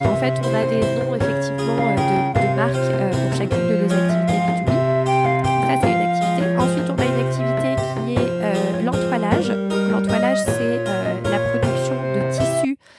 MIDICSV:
0, 0, Header, 1, 5, 480
1, 0, Start_track
1, 0, Tempo, 385852
1, 56, Time_signature, 3, 2, 24, 8
1, 15733, End_track
2, 0, Start_track
2, 0, Title_t, "Recorder"
2, 0, Program_c, 0, 74
2, 70, Note_on_c, 0, 76, 85
2, 524, Note_off_c, 0, 76, 0
2, 532, Note_on_c, 0, 72, 101
2, 1476, Note_off_c, 0, 72, 0
2, 1496, Note_on_c, 0, 73, 89
2, 2199, Note_off_c, 0, 73, 0
2, 2213, Note_on_c, 0, 77, 92
2, 2448, Note_off_c, 0, 77, 0
2, 2453, Note_on_c, 0, 79, 101
2, 2913, Note_off_c, 0, 79, 0
2, 2921, Note_on_c, 0, 77, 95
2, 3161, Note_off_c, 0, 77, 0
2, 3180, Note_on_c, 0, 73, 91
2, 3411, Note_off_c, 0, 73, 0
2, 3421, Note_on_c, 0, 72, 99
2, 4070, Note_off_c, 0, 72, 0
2, 4356, Note_on_c, 0, 72, 92
2, 4830, Note_off_c, 0, 72, 0
2, 4841, Note_on_c, 0, 73, 95
2, 5091, Note_on_c, 0, 76, 88
2, 5110, Note_off_c, 0, 73, 0
2, 5324, Note_on_c, 0, 77, 90
2, 5343, Note_off_c, 0, 76, 0
2, 5803, Note_off_c, 0, 77, 0
2, 5821, Note_on_c, 0, 76, 102
2, 6281, Note_off_c, 0, 76, 0
2, 6303, Note_on_c, 0, 79, 116
2, 6539, Note_on_c, 0, 77, 105
2, 6558, Note_off_c, 0, 79, 0
2, 6758, Note_off_c, 0, 77, 0
2, 6765, Note_on_c, 0, 79, 106
2, 7261, Note_on_c, 0, 77, 95
2, 7280, Note_off_c, 0, 79, 0
2, 7958, Note_off_c, 0, 77, 0
2, 7965, Note_on_c, 0, 73, 83
2, 8206, Note_on_c, 0, 72, 81
2, 8224, Note_off_c, 0, 73, 0
2, 8681, Note_off_c, 0, 72, 0
2, 8688, Note_on_c, 0, 72, 92
2, 9165, Note_off_c, 0, 72, 0
2, 9179, Note_on_c, 0, 76, 95
2, 9855, Note_off_c, 0, 76, 0
2, 10141, Note_on_c, 0, 72, 72
2, 10819, Note_off_c, 0, 72, 0
2, 10860, Note_on_c, 0, 73, 64
2, 10934, Note_off_c, 0, 73, 0
2, 11116, Note_on_c, 0, 72, 75
2, 11573, Note_off_c, 0, 72, 0
2, 11581, Note_on_c, 0, 70, 70
2, 11684, Note_on_c, 0, 72, 60
2, 11702, Note_off_c, 0, 70, 0
2, 11749, Note_on_c, 0, 70, 75
2, 11768, Note_off_c, 0, 72, 0
2, 12053, Note_off_c, 0, 70, 0
2, 12061, Note_on_c, 0, 70, 71
2, 12533, Note_on_c, 0, 75, 83
2, 12552, Note_off_c, 0, 70, 0
2, 13004, Note_off_c, 0, 75, 0
2, 13012, Note_on_c, 0, 73, 75
2, 13724, Note_off_c, 0, 73, 0
2, 13743, Note_on_c, 0, 75, 78
2, 13818, Note_off_c, 0, 75, 0
2, 13989, Note_on_c, 0, 73, 88
2, 14464, Note_on_c, 0, 72, 85
2, 14482, Note_off_c, 0, 73, 0
2, 14934, Note_off_c, 0, 72, 0
2, 14941, Note_on_c, 0, 72, 86
2, 15402, Note_on_c, 0, 76, 89
2, 15421, Note_off_c, 0, 72, 0
2, 15733, Note_off_c, 0, 76, 0
2, 15733, End_track
3, 0, Start_track
3, 0, Title_t, "Harpsichord"
3, 0, Program_c, 1, 6
3, 41, Note_on_c, 1, 48, 56
3, 535, Note_on_c, 1, 64, 52
3, 543, Note_on_c, 1, 72, 50
3, 881, Note_off_c, 1, 64, 0
3, 886, Note_off_c, 1, 72, 0
3, 1019, Note_on_c, 1, 64, 53
3, 1024, Note_on_c, 1, 72, 57
3, 1364, Note_off_c, 1, 64, 0
3, 1368, Note_off_c, 1, 72, 0
3, 1440, Note_off_c, 1, 48, 0
3, 1499, Note_on_c, 1, 49, 54
3, 1969, Note_on_c, 1, 65, 53
3, 1977, Note_on_c, 1, 68, 55
3, 2316, Note_off_c, 1, 65, 0
3, 2321, Note_off_c, 1, 68, 0
3, 2452, Note_on_c, 1, 65, 49
3, 2456, Note_on_c, 1, 68, 55
3, 2797, Note_off_c, 1, 65, 0
3, 2800, Note_off_c, 1, 68, 0
3, 2884, Note_off_c, 1, 49, 0
3, 2922, Note_on_c, 1, 48, 53
3, 3404, Note_on_c, 1, 60, 56
3, 3413, Note_on_c, 1, 65, 60
3, 3751, Note_off_c, 1, 60, 0
3, 3757, Note_off_c, 1, 65, 0
3, 3834, Note_off_c, 1, 48, 0
3, 3881, Note_on_c, 1, 48, 57
3, 3889, Note_on_c, 1, 60, 53
3, 3898, Note_on_c, 1, 64, 55
3, 4315, Note_off_c, 1, 48, 0
3, 4320, Note_off_c, 1, 60, 0
3, 4324, Note_off_c, 1, 64, 0
3, 4365, Note_on_c, 1, 53, 55
3, 4848, Note_on_c, 1, 56, 55
3, 4851, Note_on_c, 1, 60, 59
3, 4855, Note_on_c, 1, 65, 62
3, 5191, Note_off_c, 1, 56, 0
3, 5194, Note_off_c, 1, 60, 0
3, 5196, Note_off_c, 1, 65, 0
3, 5321, Note_on_c, 1, 56, 51
3, 5322, Note_on_c, 1, 60, 54
3, 5330, Note_on_c, 1, 65, 64
3, 5667, Note_off_c, 1, 56, 0
3, 5667, Note_off_c, 1, 60, 0
3, 5673, Note_off_c, 1, 65, 0
3, 5752, Note_off_c, 1, 53, 0
3, 5808, Note_on_c, 1, 48, 54
3, 6294, Note_on_c, 1, 60, 60
3, 6298, Note_on_c, 1, 67, 64
3, 6634, Note_off_c, 1, 60, 0
3, 6636, Note_off_c, 1, 67, 0
3, 6770, Note_on_c, 1, 60, 62
3, 6774, Note_on_c, 1, 67, 63
3, 7113, Note_off_c, 1, 60, 0
3, 7115, Note_off_c, 1, 67, 0
3, 7193, Note_off_c, 1, 48, 0
3, 7248, Note_on_c, 1, 53, 60
3, 7727, Note_on_c, 1, 56, 56
3, 7733, Note_on_c, 1, 60, 54
3, 7740, Note_on_c, 1, 65, 63
3, 8072, Note_off_c, 1, 56, 0
3, 8075, Note_off_c, 1, 60, 0
3, 8080, Note_off_c, 1, 65, 0
3, 8208, Note_on_c, 1, 56, 54
3, 8215, Note_on_c, 1, 60, 55
3, 8216, Note_on_c, 1, 65, 64
3, 8553, Note_off_c, 1, 56, 0
3, 8558, Note_off_c, 1, 60, 0
3, 8559, Note_off_c, 1, 65, 0
3, 8639, Note_off_c, 1, 53, 0
3, 8683, Note_on_c, 1, 48, 56
3, 8693, Note_on_c, 1, 60, 47
3, 8699, Note_on_c, 1, 65, 45
3, 9128, Note_off_c, 1, 60, 0
3, 9132, Note_off_c, 1, 65, 0
3, 9671, Note_on_c, 1, 60, 51
3, 9675, Note_on_c, 1, 67, 51
3, 9857, Note_off_c, 1, 48, 0
3, 10020, Note_off_c, 1, 60, 0
3, 10022, Note_off_c, 1, 67, 0
3, 10155, Note_on_c, 1, 53, 45
3, 10627, Note_on_c, 1, 56, 43
3, 10634, Note_on_c, 1, 60, 43
3, 10637, Note_on_c, 1, 65, 46
3, 10976, Note_off_c, 1, 56, 0
3, 10980, Note_off_c, 1, 60, 0
3, 10982, Note_off_c, 1, 65, 0
3, 11102, Note_on_c, 1, 56, 44
3, 11111, Note_on_c, 1, 60, 43
3, 11117, Note_on_c, 1, 65, 50
3, 11451, Note_off_c, 1, 56, 0
3, 11457, Note_off_c, 1, 60, 0
3, 11461, Note_off_c, 1, 65, 0
3, 11545, Note_off_c, 1, 53, 0
3, 11585, Note_on_c, 1, 55, 39
3, 12069, Note_on_c, 1, 63, 46
3, 12073, Note_on_c, 1, 70, 44
3, 12415, Note_off_c, 1, 63, 0
3, 12417, Note_off_c, 1, 70, 0
3, 12549, Note_on_c, 1, 63, 45
3, 12558, Note_on_c, 1, 70, 49
3, 12895, Note_off_c, 1, 63, 0
3, 12901, Note_off_c, 1, 70, 0
3, 12976, Note_off_c, 1, 55, 0
3, 13018, Note_on_c, 1, 46, 47
3, 13508, Note_on_c, 1, 65, 46
3, 13511, Note_on_c, 1, 70, 52
3, 13852, Note_off_c, 1, 65, 0
3, 13854, Note_off_c, 1, 70, 0
3, 13990, Note_on_c, 1, 65, 47
3, 13995, Note_on_c, 1, 70, 52
3, 14333, Note_off_c, 1, 65, 0
3, 14335, Note_off_c, 1, 70, 0
3, 14408, Note_off_c, 1, 46, 0
3, 14464, Note_on_c, 1, 48, 48
3, 14472, Note_on_c, 1, 65, 45
3, 14482, Note_on_c, 1, 67, 42
3, 14899, Note_off_c, 1, 65, 0
3, 14904, Note_off_c, 1, 67, 0
3, 15428, Note_on_c, 1, 64, 51
3, 15431, Note_on_c, 1, 67, 51
3, 15733, Note_off_c, 1, 48, 0
3, 15733, Note_off_c, 1, 64, 0
3, 15733, Note_off_c, 1, 67, 0
3, 15733, End_track
4, 0, Start_track
4, 0, Title_t, "Cello"
4, 0, Program_c, 2, 42
4, 59, Note_on_c, 2, 48, 77
4, 1491, Note_off_c, 2, 48, 0
4, 1498, Note_on_c, 2, 49, 74
4, 2904, Note_off_c, 2, 49, 0
4, 2931, Note_on_c, 2, 48, 74
4, 3870, Note_off_c, 2, 48, 0
4, 3883, Note_on_c, 2, 48, 67
4, 4355, Note_off_c, 2, 48, 0
4, 4363, Note_on_c, 2, 53, 85
4, 5751, Note_off_c, 2, 53, 0
4, 5794, Note_on_c, 2, 48, 86
4, 7240, Note_on_c, 2, 53, 76
4, 7258, Note_off_c, 2, 48, 0
4, 8682, Note_off_c, 2, 53, 0
4, 8689, Note_on_c, 2, 48, 75
4, 9885, Note_off_c, 2, 48, 0
4, 10151, Note_on_c, 2, 53, 64
4, 11595, Note_on_c, 2, 55, 64
4, 11614, Note_off_c, 2, 53, 0
4, 13022, Note_off_c, 2, 55, 0
4, 13030, Note_on_c, 2, 46, 69
4, 14465, Note_on_c, 2, 48, 73
4, 14484, Note_off_c, 2, 46, 0
4, 15733, Note_off_c, 2, 48, 0
4, 15733, End_track
5, 0, Start_track
5, 0, Title_t, "Frame drum"
5, 56, Note_on_c, 9, 64, 72
5, 181, Note_off_c, 9, 64, 0
5, 778, Note_on_c, 9, 64, 47
5, 903, Note_off_c, 9, 64, 0
5, 1017, Note_on_c, 9, 64, 50
5, 1141, Note_off_c, 9, 64, 0
5, 1256, Note_on_c, 9, 64, 49
5, 1380, Note_off_c, 9, 64, 0
5, 1498, Note_on_c, 9, 64, 72
5, 1622, Note_off_c, 9, 64, 0
5, 2213, Note_on_c, 9, 64, 50
5, 2337, Note_off_c, 9, 64, 0
5, 2453, Note_on_c, 9, 64, 54
5, 2578, Note_off_c, 9, 64, 0
5, 2691, Note_on_c, 9, 64, 48
5, 2815, Note_off_c, 9, 64, 0
5, 2929, Note_on_c, 9, 64, 76
5, 3054, Note_off_c, 9, 64, 0
5, 3649, Note_on_c, 9, 64, 48
5, 3773, Note_off_c, 9, 64, 0
5, 3896, Note_on_c, 9, 64, 49
5, 4021, Note_off_c, 9, 64, 0
5, 4130, Note_on_c, 9, 64, 54
5, 4254, Note_off_c, 9, 64, 0
5, 4376, Note_on_c, 9, 64, 70
5, 4501, Note_off_c, 9, 64, 0
5, 5092, Note_on_c, 9, 64, 48
5, 5217, Note_off_c, 9, 64, 0
5, 5335, Note_on_c, 9, 64, 53
5, 5459, Note_off_c, 9, 64, 0
5, 5572, Note_on_c, 9, 64, 56
5, 5696, Note_off_c, 9, 64, 0
5, 5814, Note_on_c, 9, 64, 74
5, 5939, Note_off_c, 9, 64, 0
5, 6524, Note_on_c, 9, 64, 47
5, 6648, Note_off_c, 9, 64, 0
5, 6766, Note_on_c, 9, 64, 50
5, 6891, Note_off_c, 9, 64, 0
5, 7001, Note_on_c, 9, 64, 50
5, 7126, Note_off_c, 9, 64, 0
5, 7251, Note_on_c, 9, 64, 80
5, 7375, Note_off_c, 9, 64, 0
5, 7967, Note_on_c, 9, 64, 49
5, 8091, Note_off_c, 9, 64, 0
5, 8206, Note_on_c, 9, 64, 50
5, 8331, Note_off_c, 9, 64, 0
5, 8445, Note_on_c, 9, 64, 50
5, 8569, Note_off_c, 9, 64, 0
5, 8686, Note_on_c, 9, 64, 66
5, 8811, Note_off_c, 9, 64, 0
5, 9421, Note_on_c, 9, 64, 48
5, 9545, Note_off_c, 9, 64, 0
5, 9670, Note_on_c, 9, 64, 51
5, 9794, Note_off_c, 9, 64, 0
5, 9910, Note_on_c, 9, 64, 47
5, 10034, Note_off_c, 9, 64, 0
5, 10156, Note_on_c, 9, 64, 71
5, 10281, Note_off_c, 9, 64, 0
5, 10873, Note_on_c, 9, 64, 40
5, 10998, Note_off_c, 9, 64, 0
5, 11111, Note_on_c, 9, 64, 46
5, 11236, Note_off_c, 9, 64, 0
5, 11592, Note_on_c, 9, 64, 73
5, 11716, Note_off_c, 9, 64, 0
5, 12313, Note_on_c, 9, 64, 46
5, 12437, Note_off_c, 9, 64, 0
5, 12556, Note_on_c, 9, 64, 48
5, 12680, Note_off_c, 9, 64, 0
5, 13034, Note_on_c, 9, 64, 67
5, 13158, Note_off_c, 9, 64, 0
5, 13751, Note_on_c, 9, 64, 43
5, 13875, Note_off_c, 9, 64, 0
5, 13991, Note_on_c, 9, 64, 48
5, 14116, Note_off_c, 9, 64, 0
5, 14463, Note_on_c, 9, 64, 69
5, 14587, Note_off_c, 9, 64, 0
5, 15184, Note_on_c, 9, 64, 46
5, 15309, Note_off_c, 9, 64, 0
5, 15422, Note_on_c, 9, 64, 48
5, 15546, Note_off_c, 9, 64, 0
5, 15733, End_track
0, 0, End_of_file